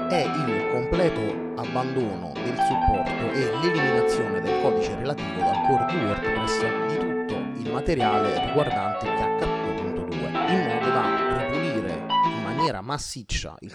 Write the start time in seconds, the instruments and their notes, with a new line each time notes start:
Already playing: upright bass E1, steel-string acoustic guitar E2, clean electric guitar E5
0.13 clean electric guitar F#5
0.24 steel-string acoustic guitar E3 G3 C#4 E4, clean electric guitar E5
0.46 steel-string acoustic guitar C#4 E4, clean electric guitar A4, muted upright bass stroke
0.58 upright bass A1, steel-string acoustic guitar A2
0.93 steel-string acoustic guitar E3 G3 C#4 E4
1.16 steel-string acoustic guitar C#4 E4, muted upright bass stroke
1.28 upright bass E1, steel-string acoustic guitar E2
1.63 steel-string acoustic guitar E3 G3 C#4 E4
1.87 muted upright bass stroke
2.00 upright bass A1, steel-string acoustic guitar A2
2.22 muted upright bass stroke
2.35 upright bass A1, steel-string acoustic guitar E3 G3 C#4 E4
2.57 clean electric guitar G5, muted upright bass stroke
2.70 upright bass B1, steel-string acoustic guitar E2, clean electric guitar A5
2.82 clean electric guitar G5
2.93 clean electric guitar E5, muted upright bass stroke
3.05 upright bass C#2, steel-string acoustic guitar E3 G3 C#4 E4, clean electric guitar C5
3.18 clean electric guitar E5
3.27 steel-string acoustic guitar C#4 E4, clean electric guitar C5, muted upright bass stroke
3.40 upright bass D2, steel-string acoustic guitar D3, clean electric guitar A4
3.53 clean electric guitar E4
3.64 clean electric guitar A4
3.76 steel-string acoustic guitar D3 A3 C4 F#4, clean electric guitar A4
3.98 steel-string acoustic guitar C4 F#4, muted upright bass stroke
4.12 upright bass A1, steel-string acoustic guitar A2
4.46 steel-string acoustic guitar D3 A3 C4 F#4
4.69 steel-string acoustic guitar C4 F#4, muted upright bass stroke
4.82 upright bass A1, steel-string acoustic guitar A2
5.18 steel-string acoustic guitar E3 G3 C#4 E4
5.40 steel-string acoustic guitar C#4 E4, clean electric guitar G5, muted upright bass stroke
5.52 upright bass E1, steel-string acoustic guitar E2, clean electric guitar A5
5.64 clean electric guitar G5
5.77 clean electric guitar E5
5.89 steel-string acoustic guitar E3 G3 C#4 E4, clean electric guitar C5
6.01 clean electric guitar E5
6.10 steel-string acoustic guitar C#4 E4, clean electric guitar C5, muted upright bass stroke
6.22 upright bass A1, steel-string acoustic guitar A2, clean electric guitar A4
6.35 clean electric guitar E4
6.45 clean electric guitar A4, muted upright bass stroke
6.59 upright bass A1, steel-string acoustic guitar E3 G3 C#4 E4, clean electric guitar A4
6.81 steel-string acoustic guitar C#4 E4, muted upright bass stroke
6.94 upright bass B1, steel-string acoustic guitar B2
7.17 muted upright bass stroke
7.30 upright bass C#2, steel-string acoustic guitar C#3
7.52 muted upright bass stroke
7.65 upright bass D2, steel-string acoustic guitar D3
7.99 steel-string acoustic guitar D3 A3 C4 F#4, clean electric guitar F#5
8.12 clean electric guitar E5
8.23 steel-string acoustic guitar C4 F#4, clean electric guitar D5, muted upright bass stroke
8.36 upright bass A1, steel-string acoustic guitar C3, clean electric guitar F#5
8.48 clean electric guitar E5
8.59 clean electric guitar D5
8.70 steel-string acoustic guitar G2, clean electric guitar F#5
8.82 clean electric guitar E5
8.93 clean electric guitar C#5, muted upright bass stroke
9.06 upright bass A1, steel-string acoustic guitar A2, clean electric guitar A4
9.41 steel-string acoustic guitar E3 G3 C#4 E4
9.63 steel-string acoustic guitar C#4 E4, muted upright bass stroke
9.76 upright bass E1, steel-string acoustic guitar E2
10.12 steel-string acoustic guitar E3 G3 C#4 E4
10.34 steel-string acoustic guitar C#4 E4, clean electric guitar A4 F#5, muted upright bass stroke
10.46 upright bass A1, steel-string acoustic guitar A2, clean electric guitar A4 F#5
10.69 clean electric guitar A4 F#5
10.81 steel-string acoustic guitar E3 G3 C#4 E4, clean electric guitar G4 E5
11.03 steel-string acoustic guitar C#4 E4, clean electric guitar G4 E5, muted upright bass stroke
11.17 upright bass E1, steel-string acoustic guitar E2, clean electric guitar G4 E5
11.39 clean electric guitar C#5
11.53 steel-string acoustic guitar E3 G3 C#4 E4
11.75 steel-string acoustic guitar C#4 E4, muted upright bass stroke
11.88 upright bass A1, steel-string acoustic guitar A2
12.10 clean electric guitar B5
12.23 steel-string acoustic guitar E3 G3 C#4 E4
12.46 muted upright bass stroke
12.59 upright bass E1, steel-string acoustic guitar G2, clean electric guitar B5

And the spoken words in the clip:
è il completo abbandono del supporto e l'eliminazione del codice relativo dal core di WordPress di tutto il materiale riguardante PHP 5.2 in modo da ripulire in maniera massiccia il